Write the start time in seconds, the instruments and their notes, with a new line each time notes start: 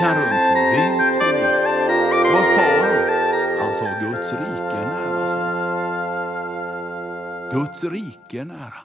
Already playing: bassoon F2, french horn C4, clarinet E4, flute C5, oboe A5
0.09 oboe G5
0.32 oboe A5
0.55 clarinet G4, oboe A#5
0.77 oboe A5
0.99 oboe G5
1.20 bassoon F2, french horn D4, oboe D5
1.43 oboe G5
1.66 oboe A5
1.89 french horn F4, flute A#4, oboe A#5
2.12 oboe D6
2.24 oboe C6
2.35 oboe A#5
2.58 french horn A4, oboe A5
2.82 oboe G5
3.09 oboe A5
3.32 french horn G4, clarinet G4, flute A#4, oboe A#5
3.58 oboe A5
3.86 oboe G5
4.13 bassoon F2, french horn F3, clarinet F4, oboe F5, flute A5